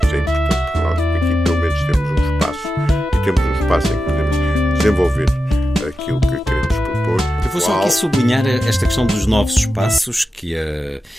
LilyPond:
<<
  \new Staff \with { instrumentName = "Trumpet" } { \time 7/4 \key a \dorian \tempo 4 = 126 d''8 e''4. d''4 d''4 b'4 a'4 b'4 | a'8 g'8 d''1~ d''4 r8 c''8 | b'4 a'4 g'4 a'8 c''2 r4 e''8 | }
  \new Staff \with { instrumentName = "Clean electric guitar" } { \time 7/4 \key a \dorian r8 e'8 fis'4 e'8 c'4 r4 d'4 e'8 e'8 a'8 | r8 d'8 e'4 d'8 c'4 r4 d'4 e'8 e'8 a'8 | e'4 fis'4 e'4 d'8 c'4 e'4 c'4 e'8 | }
  \new Staff \with { instrumentName = "Grand piano" } { \time 7/4 \key a \dorian <a d' e' a'>8 r4 <a d' e' a'>8 r1 r4 | <g c' d' g'>4. <g c' d' g'>4. r1 | r1. r4 | }
  \new Staff \with { instrumentName = "Fingered electric bass" } { \clef bass \time 7/4 \key a \dorian d,8 d,8 c,16 r16 e,2 d,16 d8. d,8 r8. d8 r16 g,16 r16 | c,8 c,8 a,,16 r16 d,2 c,16 c8. c,8 r8. c8 r16 b,,16 r16 | a,,16 r16 a,8 d,8 r4. a,4 a,16 fis,16 fis,,8 r16 c,8 r16 a,8. cis,16 | }
  \new DrumStaff \with { instrumentName = "Drums" } \drummode { \time 7/4 <hh bd>8 <hh sn>8 <hh sn>8 <hh sn>8 hh8 hh8 <hh sn>8 hh8 <hh bd>8 <hh bd>8 <hh sn>8 <hh sn>8 <hh bd>8 <hh bd>8 | <hh bd>8 hh8 <hh sn>8 hh8 <hh sn>8 hh8 <hh sn>8 hh8 <hh bd>8 <hh bd>8 <hh sn>8 hh8 \tuplet 3/2 { <hh bd>16 r16 r16 tommh16 r16 tomfh16 } | <hh bd>8 hh8 <hh sn>8 <hh bd sn>8 hh8 hh8 <hh sn>8 hh8 <hh sn>8 <hh bd>8 <hh sn>8 hh8 <hh bd>8 hh8 | }
>>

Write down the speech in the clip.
isso é importante para nós, porque aqui pelo menos temos um espaço e temos um espaço em que podemos desenvolver aquilo que queremos propor. Eu vou só aqui sublinhar esta questão dos novos espaços que a